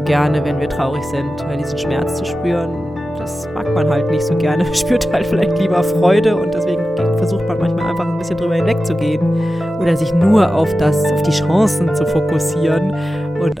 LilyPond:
<<
  \new Staff \with { instrumentName = "Harp" } { \time 4/4 \key a \minor \tempo 4 = 72 << { r4 b''8 r2 r8 | r4 a''2. | r4 b''2.~ | b''4 a''2. | } \\ { <a' a''>16 e''16 fis''16 a''8 a''16 e''16 a'16 a''16 e''16 fis''16 a''16 b''16 a''16 e''16 a'16 | d''16 c''16 a'16 e8 d''16 c''16 a'16 d''16 c''16 a'16 e16 a''16 d''16 c''16 a'16 | e''16 c''16 b'16 e8 e''16 c''16 b'16 e''16 c''16 b'16 e16 b''16 e''16 c''16 b'16 | f''16 b'16 a'16 d8 f''16 b'16 a'16 f''16 b'16 a'16 d16 a''16 f''16 b'16 a'16 | } >> }
  \new Staff \with { instrumentName = "Harp" } { \clef bass \time 4/4 \key a \minor <e, b d'>16 b,16 d'8. d'16 b,16 d'16 e,16 b,16 d'8. d'16 b,16 d'16 | \tuplet 3/2 { a,8 d'4~ } d'4 \tuplet 3/2 { e8 d'4~ } d'4 | a,2 a,2 | g,2 d2 | }
>>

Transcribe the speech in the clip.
gerne, wenn wir traurig sind, weil diesen Schmerz zu spüren, das mag man halt nicht so gerne. Man spürt halt vielleicht lieber Freude und deswegen versucht man manchmal einfach ein bisschen drüber hinwegzugehen oder sich nur auf das, auf die Chancen zu fokussieren und